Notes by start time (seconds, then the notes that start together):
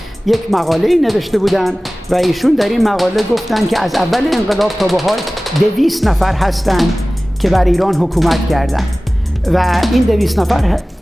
0.15 closed hi-hat
0.33 kick, snare, closed hi-hat
0.52 closed hi-hat
0.57 closed hi-hat
0.62 closed hi-hat
0.67 closed hi-hat
0.71 kick, snare, closed hi-hat
0.90 closed hi-hat
1.09 kick, snare, closed hi-hat
1.28 closed hi-hat
1.33 closed hi-hat
1.47 kick, snare, closed hi-hat
1.66 closed hi-hat
1.85 kick, snare, closed hi-hat
2.04 closed hi-hat
2.09 closed hi-hat
2.14 closed hi-hat
2.19 closed hi-hat
2.23 kick, snare, closed hi-hat
2.42 closed hi-hat
2.61 kick, snare, closed hi-hat
2.80 closed hi-hat
2.85 closed hi-hat
2.99 kick, snare, closed hi-hat
3.18 snare, closed hi-hat
3.37 kick, snare, closed hi-hat
3.56 snare, closed hi-hat
3.61 closed hi-hat
3.66 closed hi-hat
3.71 closed hi-hat
3.75 kick, snare, closed hi-hat
3.94 snare, closed hi-hat
4.13 kick, snare, closed hi-hat
4.32 snare, closed hi-hat
4.37 closed hi-hat
4.51 kick, snare, closed hi-hat
4.61 snare
4.70 snare, closed hi-hat
4.80 snare
4.89 kick, snare, closed hi-hat
4.99 snare
5.08 snare, closed hi-hat
5.13 closed hi-hat
5.18 snare, closed hi-hat
5.23 closed hi-hat
5.27 kick, snare, closed hi-hat
5.37 snare
5.46 snare, closed hi-hat
5.56 snare
6.03 G1, kick, closed hi-hat, crash
6.22 closed hi-hat
6.32 kick
6.41 closed hi-hat
6.60 G1, closed hi-hat
6.65 closed hi-hat
6.70 snare, closed hi-hat
6.74 closed hi-hat
6.79 D1, snare, closed hi-hat
6.89 snare
6.98 G1, closed hi-hat
7.17 closed hi-hat
7.36 closed hi-hat
7.41 closed hi-hat
7.46 snare
7.55 kick, closed hi-hat
7.74 closed hi-hat
7.93 closed hi-hat
8.12 G1, closed hi-hat
8.17 closed hi-hat
8.22 snare, closed hi-hat
8.26 closed hi-hat
8.31 B1, snare, closed hi-hat
8.50 closed hi-hat
8.69 closed hi-hat
8.79 snare
8.88 closed hi-hat
8.93 closed hi-hat
9.07 D2, kick, closed hi-hat
9.26 closed hi-hat
9.36 kick
9.45 closed hi-hat
9.64 D2, closed hi-hat
9.69 closed hi-hat
9.74 snare, closed hi-hat
9.78 closed hi-hat
9.83 C2, snare, closed hi-hat
9.93 snare
10.02 D2, closed hi-hat
10.21 closed hi-hat
10.40 closed hi-hat
10.45 closed hi-hat
10.50 snare
10.59 kick, closed hi-hat